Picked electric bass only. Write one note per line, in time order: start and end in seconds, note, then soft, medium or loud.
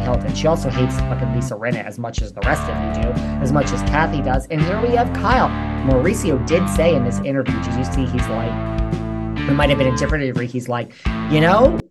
0.00 0.70 G1 medium
0.75 1.43 C2 medium
2.44 3.59 D1 medium
3.64 4.31 G1 medium
4.61 5.28 F1 medium
5.32 6.47 D1 medium
6.51 7.19 G1 medium
7.48 8.16 F1 medium
8.20 9.34 A1 medium
9.38 10.06 D2 medium
11.07 11.80 A1 medium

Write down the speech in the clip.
Hilton. She also hates fucking Lisa Rinna as much as the rest of you do, as much as Kathy does. And here we have Kyle. Mauricio did say in this interview, did you see he's like, it might have been a different interview. He's like, you know,